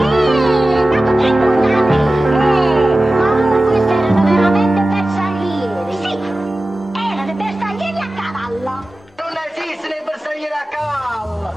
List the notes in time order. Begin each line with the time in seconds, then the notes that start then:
Already playing: D2
0.11 F#4 A4
0.27 C4
0.44 F#4 A4
0.75 F#4 A4
0.91 A2
1.07 F#4 A4
1.23 C4
1.40 F#4 A4
1.57 A2
1.73 F#4 A4
1.90 D2
2.06 F#4 A4
2.25 C4
2.40 F#4 A4
2.75 F#4 A4
2.93 A2
3.11 F#4 A4
3.31 C4
3.52 F#4 A4
3.70 A2
3.88 F#4 A4
4.09 G2
4.16 G3
4.23 D4
4.30 F4
4.37 A#4
4.44 F5